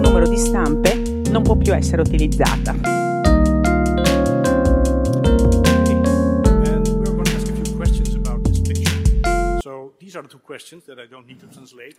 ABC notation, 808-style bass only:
X:1
M:4/4
L:1/16
Q:1/4=75
K:Ebmix
V:1 name="808-style bass" clef=bass
E,,,4- E,,, E,,2 E,,3 G,,,4 z2 | C,,4- C,, C, C,, C,,2 C, C,, =E,,4- E,, | F,,,4- F,,, =A,,,2 F,,,3 F,,3 F,,,3 |]